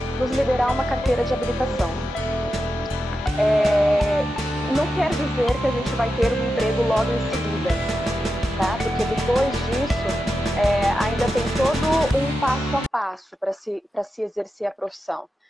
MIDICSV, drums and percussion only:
0, 0, Header, 1, 2, 480
1, 0, Start_track
1, 0, Key_signature, 1, "minor"
1, 0, Tempo, 736196
1, 690, Time_signature, 6, 3, 24, 8
1, 8387, End_track
2, 0, Start_track
2, 0, Title_t, "Drums"
2, 210, Note_on_c, 9, 38, 62
2, 210, Note_on_c, 9, 51, 68
2, 275, Note_off_c, 9, 38, 0
2, 275, Note_off_c, 9, 51, 0
2, 449, Note_on_c, 9, 51, 70
2, 514, Note_off_c, 9, 51, 0
2, 689, Note_on_c, 9, 36, 90
2, 689, Note_on_c, 9, 38, 64
2, 689, Note_on_c, 9, 51, 90
2, 754, Note_off_c, 9, 38, 0
2, 754, Note_off_c, 9, 51, 0
2, 755, Note_off_c, 9, 36, 0
2, 930, Note_on_c, 9, 51, 68
2, 995, Note_off_c, 9, 51, 0
2, 1167, Note_on_c, 9, 38, 69
2, 1167, Note_on_c, 9, 51, 76
2, 1170, Note_on_c, 9, 36, 70
2, 1232, Note_off_c, 9, 38, 0
2, 1232, Note_off_c, 9, 51, 0
2, 1235, Note_off_c, 9, 36, 0
2, 1409, Note_on_c, 9, 51, 88
2, 1475, Note_off_c, 9, 51, 0
2, 1650, Note_on_c, 9, 38, 65
2, 1650, Note_on_c, 9, 51, 71
2, 1715, Note_off_c, 9, 38, 0
2, 1715, Note_off_c, 9, 51, 0
2, 1890, Note_on_c, 9, 51, 70
2, 1956, Note_off_c, 9, 51, 0
2, 2131, Note_on_c, 9, 38, 69
2, 2131, Note_on_c, 9, 49, 85
2, 2133, Note_on_c, 9, 36, 95
2, 2196, Note_off_c, 9, 38, 0
2, 2196, Note_off_c, 9, 49, 0
2, 2198, Note_off_c, 9, 36, 0
2, 2376, Note_on_c, 9, 38, 79
2, 2376, Note_on_c, 9, 51, 73
2, 2441, Note_off_c, 9, 38, 0
2, 2441, Note_off_c, 9, 51, 0
2, 2615, Note_on_c, 9, 36, 72
2, 2615, Note_on_c, 9, 38, 79
2, 2615, Note_on_c, 9, 51, 71
2, 2680, Note_off_c, 9, 36, 0
2, 2681, Note_off_c, 9, 38, 0
2, 2681, Note_off_c, 9, 51, 0
2, 2856, Note_on_c, 9, 38, 79
2, 2856, Note_on_c, 9, 51, 102
2, 2921, Note_off_c, 9, 38, 0
2, 2921, Note_off_c, 9, 51, 0
2, 3096, Note_on_c, 9, 38, 80
2, 3096, Note_on_c, 9, 51, 67
2, 3162, Note_off_c, 9, 38, 0
2, 3162, Note_off_c, 9, 51, 0
2, 3336, Note_on_c, 9, 38, 79
2, 3336, Note_on_c, 9, 51, 67
2, 3401, Note_off_c, 9, 38, 0
2, 3401, Note_off_c, 9, 51, 0
2, 3577, Note_on_c, 9, 36, 103
2, 3577, Note_on_c, 9, 38, 82
2, 3577, Note_on_c, 9, 51, 84
2, 3642, Note_off_c, 9, 36, 0
2, 3642, Note_off_c, 9, 38, 0
2, 3642, Note_off_c, 9, 51, 0
2, 3821, Note_on_c, 9, 38, 90
2, 3821, Note_on_c, 9, 51, 70
2, 3886, Note_off_c, 9, 38, 0
2, 3886, Note_off_c, 9, 51, 0
2, 4058, Note_on_c, 9, 36, 85
2, 4061, Note_on_c, 9, 38, 91
2, 4061, Note_on_c, 9, 51, 67
2, 4123, Note_off_c, 9, 36, 0
2, 4126, Note_off_c, 9, 38, 0
2, 4126, Note_off_c, 9, 51, 0
2, 4300, Note_on_c, 9, 38, 86
2, 4300, Note_on_c, 9, 51, 95
2, 4366, Note_off_c, 9, 38, 0
2, 4366, Note_off_c, 9, 51, 0
2, 4539, Note_on_c, 9, 38, 81
2, 4539, Note_on_c, 9, 51, 71
2, 4604, Note_off_c, 9, 38, 0
2, 4604, Note_off_c, 9, 51, 0
2, 4780, Note_on_c, 9, 38, 91
2, 4780, Note_on_c, 9, 51, 78
2, 4845, Note_off_c, 9, 38, 0
2, 4845, Note_off_c, 9, 51, 0
2, 5019, Note_on_c, 9, 36, 96
2, 5020, Note_on_c, 9, 38, 85
2, 5020, Note_on_c, 9, 49, 92
2, 5084, Note_off_c, 9, 36, 0
2, 5085, Note_off_c, 9, 38, 0
2, 5085, Note_off_c, 9, 49, 0
2, 5141, Note_on_c, 9, 38, 91
2, 5206, Note_off_c, 9, 38, 0
2, 5257, Note_on_c, 9, 38, 102
2, 5322, Note_off_c, 9, 38, 0
2, 5378, Note_on_c, 9, 38, 93
2, 5444, Note_off_c, 9, 38, 0
2, 5496, Note_on_c, 9, 38, 95
2, 5497, Note_on_c, 9, 36, 79
2, 5561, Note_off_c, 9, 38, 0
2, 5562, Note_off_c, 9, 36, 0
2, 5619, Note_on_c, 9, 38, 101
2, 5684, Note_off_c, 9, 38, 0
2, 5738, Note_on_c, 9, 38, 101
2, 5803, Note_off_c, 9, 38, 0
2, 5860, Note_on_c, 9, 38, 91
2, 5925, Note_off_c, 9, 38, 0
2, 5982, Note_on_c, 9, 38, 101
2, 6047, Note_off_c, 9, 38, 0
2, 6099, Note_on_c, 9, 38, 100
2, 6165, Note_off_c, 9, 38, 0
2, 6217, Note_on_c, 9, 38, 106
2, 6282, Note_off_c, 9, 38, 0
2, 6338, Note_on_c, 9, 38, 88
2, 6403, Note_off_c, 9, 38, 0
2, 6456, Note_on_c, 9, 36, 101
2, 6456, Note_on_c, 9, 38, 104
2, 6521, Note_off_c, 9, 38, 0
2, 6522, Note_off_c, 9, 36, 0
2, 6576, Note_on_c, 9, 38, 92
2, 6642, Note_off_c, 9, 38, 0
2, 6696, Note_on_c, 9, 38, 114
2, 6761, Note_off_c, 9, 38, 0
2, 6816, Note_on_c, 9, 38, 120
2, 6882, Note_off_c, 9, 38, 0
2, 6936, Note_on_c, 9, 36, 80
2, 6937, Note_on_c, 9, 38, 102
2, 7001, Note_off_c, 9, 36, 0
2, 7002, Note_off_c, 9, 38, 0
2, 7056, Note_on_c, 9, 38, 103
2, 7121, Note_off_c, 9, 38, 0
2, 7173, Note_on_c, 9, 38, 101
2, 7238, Note_off_c, 9, 38, 0
2, 7294, Note_on_c, 9, 38, 100
2, 7352, Note_off_c, 9, 38, 0
2, 7352, Note_on_c, 9, 38, 116
2, 7412, Note_off_c, 9, 38, 0
2, 7412, Note_on_c, 9, 38, 104
2, 7474, Note_off_c, 9, 38, 0
2, 7474, Note_on_c, 9, 38, 97
2, 7532, Note_off_c, 9, 38, 0
2, 7532, Note_on_c, 9, 38, 115
2, 7591, Note_off_c, 9, 38, 0
2, 7591, Note_on_c, 9, 38, 109
2, 7652, Note_off_c, 9, 38, 0
2, 7652, Note_on_c, 9, 38, 115
2, 7712, Note_off_c, 9, 38, 0
2, 7712, Note_on_c, 9, 38, 123
2, 7769, Note_off_c, 9, 38, 0
2, 7769, Note_on_c, 9, 38, 108
2, 7829, Note_off_c, 9, 38, 0
2, 7829, Note_on_c, 9, 38, 106
2, 7891, Note_on_c, 9, 57, 110
2, 7893, Note_on_c, 9, 36, 111
2, 7894, Note_off_c, 9, 38, 0
2, 7956, Note_off_c, 9, 57, 0
2, 7958, Note_off_c, 9, 36, 0
2, 8130, Note_on_c, 9, 51, 92
2, 8195, Note_off_c, 9, 51, 0
2, 8387, End_track
0, 0, End_of_file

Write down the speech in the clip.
nos liberar uma carteira de habilitação. Uhum. É, não quer dizer que a gente vai ter um emprego logo em seguida, tá? Porque depois disso é, ainda tem todo um passo a passo para se, se exercer a profissão.